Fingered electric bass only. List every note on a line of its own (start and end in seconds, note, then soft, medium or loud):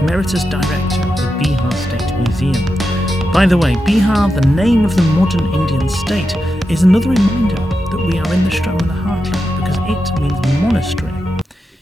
0.08 0.32 F#1 loud
0.36 0.60 F#1 medium
0.63 0.87 F#1 loud
0.91 1.26 F#1 loud
1.45 1.69 F#1 loud
1.73 1.96 F#1 loud
2.00 2.24 F#1 medium
2.26 2.50 F#1 loud
2.54 2.78 F#1 loud
2.81 3.05 F#1 loud
3.08 3.32 F#1 loud
3.35 3.59 C#2 loud
3.62 3.86 C#2 loud
3.90 4.14 C#2 loud
4.17 4.41 C#2 loud
4.44 4.68 F#1 medium
4.71 4.95 F#1 medium
4.98 5.23 F#1 medium
5.26 5.50 F#1 medium
5.53 5.77 F#1 medium
5.81 6.05 F#1 medium
6.08 6.32 F1 medium
6.35 6.59 F1 medium
6.89 7.14 F#1 medium
7.16 7.41 F#1 medium
7.44 7.68 F#1 medium
7.71 7.95 F#1 medium
7.98 8.23 F#1 medium
8.25 8.50 F1 medium
8.52 8.77 F1 medium
8.80 9.04 F#1 medium
9.07 9.31 F#1 medium
9.34 9.59 F#1 medium
9.61 9.86 F#1 medium
9.88 10.13 F#1 loud
10.17 10.41 F#1 medium
10.43 10.68 F1 medium
10.71 10.95 F1 medium
11.25 11.41 F#1 medium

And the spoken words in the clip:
Emeritus Director of the Bihar State Museum. By the way, Bihar, the name of the modern Indian state, is another reminder that we are in the Shramana heartland because it means monastery.